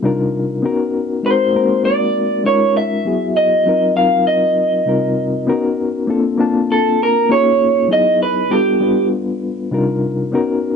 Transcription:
0.03 reed electric piano C3 G3 D4 D#4 F4 A#4
0.62 reed electric piano B3 C#4 D#4 F#4 A#4
1.23 reed electric piano G#3 C4 D#4 F#4 A#4, clean electric guitar C5
1.53 reed electric piano G#3 A#3 D#4 F#4 A#4
1.60 reed electric piano C4
1.85 clean electric guitar D5
2.44 reed electric piano G#3 C#4 D#4 F4 A#4, clean electric guitar C#5
2.77 clean electric guitar E5
3.05 reed electric piano F#3 B3 E4 F#4 G#4
3.37 clean electric guitar D#5
3.66 reed electric piano F#3 C4 D#4 F4 A#4
3.95 reed electric piano F#3 C4 D#4 F4 A#4, clean electric guitar F5
4.27 clean electric guitar D#5
4.86 reed electric piano C3 G3 C4 D#4 F4 A#4
5.47 reed electric piano B3 C#4 D#4 F#4 A#4
6.07 reed electric piano A#3 C4 D4 F4 A4
6.38 reed electric piano A#3 C4 D4 F4 A5
6.72 clean electric guitar A4
7.03 clean electric guitar A#4
7.29 reed electric piano A#3 C#4 D#4 F4 G#4, clean electric guitar C#5
7.88 reed electric piano F#3 B3 D#4 E4 G#4
7.93 clean electric guitar D#5
8.22 clean electric guitar B4
8.50 reed electric piano G3 B3 D4 F4 A4, clean electric guitar G4
8.80 reed electric piano G3 B3 D4 F4 B4
9.71 reed electric piano C3 G3 D4 D#4 F4 A#4
10.32 reed electric piano B3 C#4 D#4 F#4 A#4

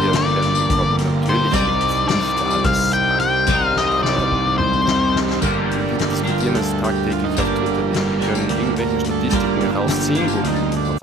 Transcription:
Already playing: picked electric bass G1, clean electric guitar G2 D3 G3 A#3 D4, transistor combo organ G3 A#3 D4 A#4, lead electric guitar C5
0.02 tambourine
0.13 picked electric bass G1, lead electric guitar D5, snare, closed hi-hat, tambourine
0.28 tambourine
0.42 snare, closed hi-hat, tambourine
0.55 tambourine
0.70 picked electric bass G1, kick, closed hi-hat
0.98 snare, closed hi-hat
1.25 lead electric guitar C5, closed hi-hat
1.51 picked electric bass C2, clean electric guitar C3 G3 C4 D#4, transistor combo organ G3 C4, lead electric guitar D5, kick, closed hi-hat, tambourine
1.55 transistor combo organ D#4 C5
1.81 closed hi-hat
1.95 tambourine
2.08 picked electric bass C2, lead electric guitar D5, snare, closed hi-hat, tambourine
2.23 tambourine
2.36 closed hi-hat, tambourine
2.51 tambourine
2.64 picked electric bass C2, lead electric guitar F5, kick, closed hi-hat
2.91 lead electric guitar G5, closed hi-hat
3.19 lead electric guitar G5, closed hi-hat
3.46 picked electric bass C2, clean electric guitar C3 G3 C4, kick, closed hi-hat, tambourine
3.51 clean electric guitar D#4
3.65 lead electric guitar F5
3.76 lead electric guitar D#5, snare
3.91 tambourine
4.03 picked electric bass C2, lead electric guitar D5, snare
4.18 kick, tambourine
4.32 kick
4.58 picked electric bass C2, lead electric guitar C5, mid tom
4.73 mid tom, tambourine
4.87 snare
5.16 snare
5.30 snare
5.41 picked electric bass G1, clean electric guitar G2 D3 G3 A#3 D4, transistor combo organ G3 A#3 D4, kick, crash, tambourine
5.71 closed hi-hat
5.99 picked electric bass G1, snare, closed hi-hat, tambourine
6.23 clean electric guitar G2 D3 G3 A#3 D4, closed hi-hat, tambourine
6.30 transistor combo organ F4
6.40 tambourine
6.47 transistor combo organ G4
6.55 picked electric bass D2, transistor combo organ A4, closed hi-hat
6.68 tambourine
6.84 transistor combo organ G4, closed hi-hat
6.96 tambourine
7.10 transistor combo organ F4, closed hi-hat, tambourine
7.24 transistor combo organ D#4
7.36 picked electric bass G1, clean electric guitar G2 D3 G3 A#3 D4, transistor combo organ G3 A#3 D4, kick, closed hi-hat, tambourine
7.66 closed hi-hat
7.77 transistor combo organ A#3
7.93 picked electric bass G1, snare, closed hi-hat, tambourine
8.19 clean electric guitar G2 D3 G3 A#3 D4, closed hi-hat, tambourine
8.23 snare
8.35 tambourine
8.49 picked electric bass D2, transistor combo organ G3 A#3 D4, closed hi-hat
8.63 tambourine
8.76 transistor combo organ A#4, closed hi-hat
8.90 tambourine
9.04 closed hi-hat, tambourine
9.11 transistor combo organ A4
9.30 picked electric bass G1, clean electric guitar G2 D3 G3 A#3, transistor combo organ G3, kick, closed hi-hat, tambourine
9.34 transistor combo organ A#3 D4 F4, clean electric guitar D4
9.60 closed hi-hat
9.77 transistor combo organ G4
9.87 picked electric bass G1, snare, closed hi-hat, tambourine
10.15 clean electric guitar D3 G3 A#3 D4, closed hi-hat, tambourine
10.19 clean electric guitar G2, transistor combo organ F4
10.28 tambourine
10.44 picked electric bass D2, transistor combo organ D#4, closed hi-hat
10.56 tambourine
10.72 closed hi-hat
10.77 transistor combo organ D4
10.85 tambourine

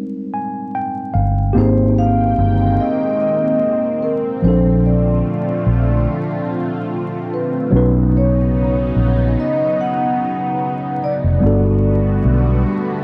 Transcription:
Already playing: tine electric piano G3 G#3 C4 D#4 A#4
0.34 tine electric piano G#5
0.75 tine electric piano G5
1.14 fingered electric bass G1, tine electric piano F5
1.53 fingered electric bass G#1, analog synth pad D#3 G#3 A#3 C4 G5, tine electric piano A#3 C4 G4
1.57 tine electric piano D#4 G#4, vibraphone C5
1.98 vibraphone F5
2.38 fingered electric bass G1
2.80 vibraphone D#5
3.21 vibraphone D#5
4.03 vibraphone A#4
4.42 fingered electric bass A#1, tine electric piano A#2 F3 C4, analog synth pad D3 A3 F4, vibraphone C5
4.47 tine electric piano D4 A4
4.86 vibraphone D5
5.67 fingered electric bass A#1
7.34 vibraphone B4
7.71 fingered electric bass B1, analog synth pad C#3 F#3 B3 D#4, tine electric piano F#3 B3 C#4
7.76 tine electric piano D#4 B4
8.17 vibraphone C#5
8.96 fingered electric bass A#1
9.40 vibraphone D#5
9.81 vibraphone F#5
11.04 vibraphone D5
11.24 fingered electric bass F1
11.40 fingered electric bass G1, analog synth pad D3 G3 A3 B3 F#4, tine electric piano G3 B3 D4
11.45 tine electric piano F#4 A4
12.25 fingered electric bass B1

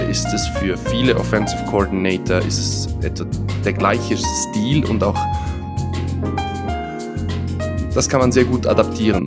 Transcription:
Already playing: fretless electric bass A#1, ambient pad C#3 G#3 A#3 D#4 A#4, tine electric piano G#3 C4 C#4 D#4, grand piano D#5
0.13 closed hi-hat
0.25 grand piano F5, closed hi-hat, shaker
0.42 kick, closed hi-hat, shaker
0.55 grand piano C#5, kick, closed hi-hat, shaker
0.86 fretless electric bass A#1, grand piano C5, shaker
1.04 cross-stick, closed hi-hat, shaker
1.18 closed hi-hat, shaker
1.33 tine electric piano G#3 C4 C#4 D#4, closed hi-hat
1.42 grand piano G5
1.47 grand piano F5, kick, closed hi-hat, shaker
1.57 closed hi-hat
1.65 closed hi-hat, shaker
1.75 ambient pad F3 G3 A#3 F4, tine electric piano G3 A#3, kick, closed hi-hat, shaker
1.80 tine electric piano C#4 F4
2.10 closed hi-hat, shaker
2.26 fretless electric bass G1, shaker
2.40 cross-stick, shaker
2.57 closed hi-hat
2.71 closed hi-hat, shaker
2.87 kick, closed hi-hat, shaker
3.01 kick, closed hi-hat, shaker
3.32 fretless electric bass G1, shaker
3.49 cross-stick, closed hi-hat, shaker
3.63 closed hi-hat, shaker
3.77 tine electric piano G3 A#3 C#4 F4, closed hi-hat
3.93 closed hi-hat, shaker
4.02 closed hi-hat
4.10 closed hi-hat, shaker
4.20 ambient pad D#3, tine electric piano G#3 C4, kick, closed hi-hat, shaker
4.24 tine electric piano G3 D#4, ambient pad C4, grand piano A#5
4.54 closed hi-hat, shaker
4.71 fretless electric bass F1, shaker
4.85 cross-stick, shaker
5.03 closed hi-hat
5.15 grand piano G#5, closed hi-hat, shaker
5.32 kick, closed hi-hat, shaker
5.46 kick, closed hi-hat, shaker
5.77 fretless electric bass F1, shaker
5.93 cross-stick, closed hi-hat, shaker
6.07 closed hi-hat, shaker
6.23 tine electric piano G#3 C4 D#4 G4, closed hi-hat
6.37 grand piano G5, kick, closed hi-hat, shaker
6.46 closed hi-hat
6.54 closed hi-hat, shaker
6.65 tine electric piano A#3 D#4, ambient pad C#4, grand piano F5, kick, closed hi-hat
6.69 ambient pad G#3 A#3 F4, tine electric piano F4 G#4, shaker
6.99 closed hi-hat, shaker
7.16 fretless electric bass F1, shaker
7.29 cross-stick, shaker
7.47 closed hi-hat
7.59 grand piano D#5, closed hi-hat, shaker
7.77 kick, closed hi-hat, shaker
7.91 kick, closed hi-hat, shaker
8.22 fretless electric bass F1, shaker
8.38 cross-stick, closed hi-hat, shaker
8.52 closed hi-hat, shaker
8.67 tine electric piano A#3 D#4 F4 G#4, closed hi-hat
8.82 closed hi-hat, shaker
8.91 closed hi-hat
9.00 closed hi-hat, shaker
9.10 tine electric piano G#3 C4, synth pluck D#4, grand piano F5, kick, closed hi-hat, shaker
9.14 tine electric piano C#4

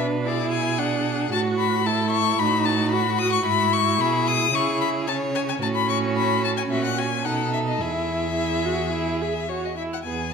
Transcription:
Already playing: cello B2, viola D4, violin B4
0.25 viola E4, violin G#4 D5
0.51 violin G#5
0.78 viola D4, violin F#5
1.32 cello A2, violin F#4 A5, viola F#4
1.59 violin B5
1.86 viola E4, violin A4 A5
2.10 violin C#6
2.38 cello A2, viola D#4, violin F#4 B5
2.65 violin A5
2.92 viola F#4, violin B5
3.19 violin D#6
3.32 violin C#6
3.45 cello G#2, viola E4, violin B5
3.73 violin C#6
3.98 cello B2, violin G#4 B5
4.27 violin D#6
4.53 cello C#3, viola E4, violin G#4 C#6
4.81 violin B5
5.07 viola C#4, violin C#5 A5
5.35 violin G#5
5.49 violin G#5
5.61 cello A2, viola C#4, violin F#4 A5
5.75 violin B5
5.89 violin C#6
6.17 violin B5
6.44 violin A5
6.57 violin G#5
6.70 cello A#2, viola C#4, violin F#4 E5
6.84 violin F#5
6.97 violin F#4 G#5
7.24 cello B2, viola D#4, violin A4 F#5
7.53 violin E5
7.68 violin D#5
7.80 cello E2, viola E4, violin G#4 E5
8.36 viola E4
8.65 viola F#4
8.93 viola E4
9.21 viola G#4, violin E5
9.49 viola F#4, violin C#5
9.65 violin D#5
9.77 viola E4, violin E5
9.93 violin F#5
10.04 cello E2, viola B3, violin G#4 G#5

